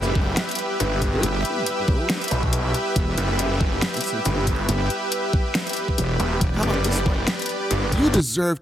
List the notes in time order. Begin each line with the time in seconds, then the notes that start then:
Already playing: F#1 G4 B4 E5
0.15 kick
0.37 snare, closed hi-hat
0.49 closed hi-hat
0.51 closed hi-hat
0.55 closed hi-hat
0.59 closed hi-hat
0.80 G1, closed hi-hat
1.02 kick, closed hi-hat
1.23 G1, closed hi-hat
1.45 closed hi-hat
1.66 closed hi-hat
1.88 kick
2.10 snare, closed hi-hat
2.21 closed hi-hat
2.24 closed hi-hat
2.28 B1, closed hi-hat
2.31 closed hi-hat
2.43 kick
2.53 closed hi-hat
2.74 closed hi-hat
2.96 E1, kick, closed hi-hat
3.18 F#1, closed hi-hat
3.39 closed hi-hat
3.61 kick
3.82 snare, closed hi-hat
3.94 closed hi-hat
3.97 closed hi-hat
4.01 closed hi-hat
4.04 closed hi-hat
4.25 G1, closed hi-hat
4.47 kick, closed hi-hat
4.69 G1, closed hi-hat
4.90 closed hi-hat
5.12 closed hi-hat
5.33 kick
5.55 snare, closed hi-hat
5.67 closed hi-hat
5.69 closed hi-hat
5.73 closed hi-hat
5.77 closed hi-hat
5.88 kick
5.98 E1, closed hi-hat
6.20 E1, closed hi-hat
6.41 E1 D5, kick, closed hi-hat
6.63 F#1, closed hi-hat
6.84 closed hi-hat
7.06 kick
7.28 snare, closed hi-hat
7.39 closed hi-hat
7.42 closed hi-hat
7.46 closed hi-hat
7.49 closed hi-hat
7.71 G1, closed hi-hat
7.92 kick, closed hi-hat
8.14 G1, closed hi-hat